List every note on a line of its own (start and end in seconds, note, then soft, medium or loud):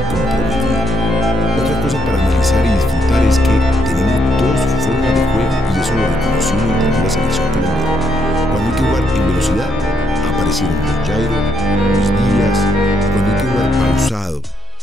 0.01 1.88 A1 medium
0.01 1.88 A2 medium
0.01 0.12 G5 loud
0.14 0.24 C5 medium
0.26 0.36 E5 medium
0.26 0.36 G5 medium
0.36 0.48 E3 medium
0.49 0.71 C4 medium
0.49 0.60 G5 medium
0.62 0.72 C5 medium
0.72 0.83 E5 medium
0.72 0.83 G5 medium
0.83 0.95 E3 medium
0.97 1.18 E3 medium
0.97 1.07 G5 medium
1.09 1.20 C5 medium
1.21 1.31 E5 medium
1.21 1.31 G5 medium
1.34 1.44 E3 medium
1.45 1.67 C4 medium
1.45 1.56 G5 medium
1.57 1.68 C5 medium
1.69 1.79 E5 medium
1.69 1.79 G5 medium
1.81 1.91 E3 medium
1.93 2.85 C1 loud
1.93 2.85 C2 loud
1.93 2.03 A5 loud
2.05 2.15 A4 medium
2.16 2.27 E5 medium
2.16 2.26 A5 medium
2.29 2.39 C3 medium
2.40 2.61 C4 medium
2.40 2.51 A5 medium
2.52 2.62 A4 medium
2.63 2.73 E5 medium
2.63 2.73 A5 medium
2.75 2.86 C3 medium
2.87 3.79 C1 medium
2.87 3.80 C2 medium
2.87 2.98 A5 loud
2.98 3.09 A4 medium
3.10 3.32 C4 medium
3.10 3.21 E5 medium
3.10 3.21 A5 loud
3.23 3.32 C3 medium
3.34 3.56 C3 medium
3.34 3.45 A5 loud
3.46 3.57 A4 medium
3.59 3.69 E5 medium
3.59 3.69 A5 medium
3.71 3.81 C3 medium
3.82 4.75 C1 medium
3.82 4.75 C2 loud
3.82 3.93 A5 loud
3.94 4.05 A4 medium
4.06 4.16 D#5 medium
4.06 4.16 A5 medium
4.18 4.28 C3 medium
4.29 4.51 C4 medium
4.29 4.40 A5 medium
4.41 4.52 A4 medium
4.53 4.63 D#5 medium
4.53 4.63 A5 medium
4.65 4.76 C3 medium
4.77 5.69 C1 loud
4.77 5.69 C2 loud
4.77 4.88 A5 loud
4.89 5.00 A4 medium
5.01 5.22 C4 medium
5.01 5.11 D#5 medium
5.01 5.11 A5 medium
5.14 5.24 C3 medium
5.25 5.46 C3 medium
5.25 5.36 A5 loud
5.38 5.48 A4 medium
5.49 5.59 D#5 medium
5.49 5.59 A5 medium
5.61 5.71 C3 medium
5.73 7.58 D1 medium
5.73 7.58 D2 medium
5.73 5.83 F#5 loud
5.84 5.95 A4 medium
5.96 6.06 C5 medium
5.96 6.06 F#5 medium
6.08 6.18 A2 medium
6.19 6.40 C4 medium
6.19 6.30 F#5 medium
6.31 6.41 A4 medium
6.43 6.53 C5 medium
6.43 6.53 F#5 medium
6.55 6.64 A2 medium
6.66 6.88 A2 medium
6.66 6.77 F#5 medium
6.78 6.89 A4 medium
6.90 7.00 C5 medium
6.90 7.00 F#5 medium
7.02 7.13 A2 medium
7.13 7.35 C4 medium
7.13 7.24 F#5 medium
7.26 7.37 A4 medium
7.36 7.47 C5 medium
7.36 7.47 F#5 medium
7.48 7.59 A2 medium
7.61 8.54 D#1 medium
7.61 8.54 D#2 medium
7.61 7.72 G5 loud
7.72 7.84 G4 medium
7.84 7.95 A#4 medium
7.84 7.95 G5 medium
7.96 8.07 A#2 medium
8.08 8.30 A#3 medium
8.08 8.20 G5 medium
8.20 8.31 G4 medium
8.33 8.44 A#4 medium
8.33 8.43 G5 medium
8.46 8.56 A#2 medium
8.58 9.52 C1 medium
8.58 9.53 C2 medium
8.58 8.68 A5 medium
8.70 8.79 D#4 medium
8.81 9.03 D#4 medium
8.81 8.92 A4 medium
8.81 8.92 A5 medium
8.94 9.05 C3 medium
9.05 9.28 C4 medium
9.05 9.16 A5 medium
9.18 9.29 D#4 medium
9.31 9.52 D#4 medium
9.31 9.42 A4 medium
9.31 9.42 A5 medium
9.44 9.54 C3 medium
9.56 10.51 D1 medium
9.56 10.51 D2 medium
9.56 9.67 G5 medium
9.69 9.79 D4 medium
9.81 10.03 D4 medium
9.81 9.91 A4 medium
9.81 9.91 G5 medium
9.94 10.04 A2 medium
10.06 10.27 A3 medium
10.06 10.17 G5 medium
10.20 10.29 D4 medium
10.31 10.51 D4 medium
10.31 10.41 A4 medium
10.31 10.41 G5 medium
10.43 10.53 A2 medium
10.55 11.49 D1 medium
10.55 11.49 D2 medium
10.55 10.66 F#5 medium
10.69 10.79 D4 medium
10.81 11.02 D4 medium
10.81 10.91 A4 medium
10.81 10.91 F#5 medium
10.93 11.03 A2 medium
11.06 11.26 A3 medium
11.06 11.16 F#5 medium
11.17 11.27 D4 medium
11.29 11.49 D4 medium
11.29 11.38 A4 medium
11.29 11.39 F#5 medium
11.41 11.50 A2 medium
11.53 13.41 G1 medium
11.53 13.40 G2 medium
11.53 11.74 G5 medium
11.64 11.75 D4 medium
11.76 11.86 A#3 medium
11.76 11.97 A#4 medium
11.88 11.98 D4 medium
12.00 12.11 D4 medium
12.13 12.23 D4 medium
12.25 12.46 D3 medium
12.38 12.48 D4 medium
12.49 12.59 D3 medium
12.49 12.70 G5 medium
12.59 12.70 D4 medium
12.73 12.83 A#3 medium
12.73 12.94 A#4 medium
12.85 12.94 D4 medium
12.96 13.06 D4 medium
13.08 13.18 D4 medium
13.21 13.41 D3 medium
13.33 13.43 D4 medium
13.45 14.09 C2 medium
13.45 14.09 C3 medium
13.45 13.66 G5 loud
13.58 13.67 D#4 medium
13.70 13.80 C4 medium
13.70 13.90 C5 medium
13.81 13.90 D#4 medium
13.92 14.04 D#4 medium
14.06 14.09 D#4 medium